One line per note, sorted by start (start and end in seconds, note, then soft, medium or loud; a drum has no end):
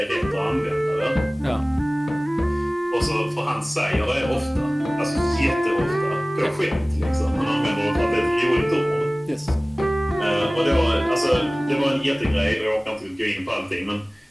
0.10 0.17 G4 medium
0.15 0.25 F4 medium
0.22 1.11 D3 medium
0.22 0.33 G4 medium
0.22 frame drum medium
0.31 0.40 A#4 medium
0.38 0.69 A4 medium
0.70 1.02 A4 medium
1.01 1.31 C5 medium
1.16 1.73 D2 medium
1.16 frame drum medium
1.39 1.48 D4 medium
1.47 1.80 C4 medium
1.47 frame drum medium
1.78 2.35 D3 medium
1.78 2.09 D4 medium
2.08 2.29 D4 medium
2.08 frame drum medium
2.27 2.44 E4 medium
2.38 2.67 D2 medium
2.38 frame drum medium
2.43 3.65 F4 medium
3.01 3.90 D3 medium
3.01 frame drum medium
3.93 4.52 D2 medium
3.93 frame drum medium
4.23 4.39 C4 medium
4.23 4.35 C4 medium
4.23 frame drum medium
4.34 4.41 A#3 medium
4.39 5.99 C4 medium
4.39 4.57 C4 medium
4.55 5.13 D3 medium
4.55 4.86 D4 medium
4.55 4.85 D4 medium
4.80 5.23 E4 soft
4.85 6.35 D4 medium
4.85 5.19 D4 medium
4.85 frame drum medium
5.15 5.46 D2 medium
5.15 5.42 F4 medium
5.15 5.35 F4 medium
5.15 frame drum medium
5.33 5.48 E4 medium
5.33 5.56 E4 medium
5.49 5.83 F4 medium
5.49 6.84 F4 medium
5.78 6.68 D3 medium
5.78 5.93 G4 medium
5.78 6.50 G4 medium
5.78 frame drum medium
5.89 7.06 A4 medium
5.94 7.19 G4 medium
6.71 7.30 D2 medium
6.71 frame drum medium
7.02 7.27 C4 medium
7.02 7.37 C4 medium
7.02 frame drum medium
7.27 8.87 C4 medium
7.34 7.91 D3 medium
7.34 7.64 D4 medium
7.34 7.65 D4 medium
7.65 9.14 D4 medium
7.65 8.00 D4 medium
7.65 frame drum medium
7.95 8.24 D2 medium
7.95 9.30 F4 medium
7.95 8.62 F4 loud
7.95 frame drum medium
8.56 9.45 D3 medium
8.56 9.73 A4 medium
8.56 frame drum medium
8.60 9.28 A4 medium
9.48 10.06 D2 medium
9.48 frame drum medium
9.78 10.96 G4 medium
9.78 10.12 G4 medium
9.78 frame drum medium
10.09 10.67 D3 medium
10.09 10.47 F4 medium
10.09 10.41 F4 medium
10.39 10.51 E4 medium
10.39 10.58 E4 medium
10.39 frame drum medium
10.50 10.99 E4 medium
10.50 10.54 F4 medium
10.58 11.12 E4 medium
10.71 11.00 D2 medium
10.71 frame drum medium
10.96 11.30 F4 medium
10.96 12.22 G4 medium
11.06 12.41 F4 medium
11.31 12.22 D3 medium
11.31 11.98 D4 medium
11.31 frame drum medium
11.35 11.43 D4 medium
11.43 11.52 D4 soft
11.53 11.60 D4 medium
11.60 11.67 D4 soft
11.67 11.75 D4 medium
11.76 11.92 D4 soft
11.92 12.54 D4 soft
12.24 12.54 D2 medium
12.24 frame drum medium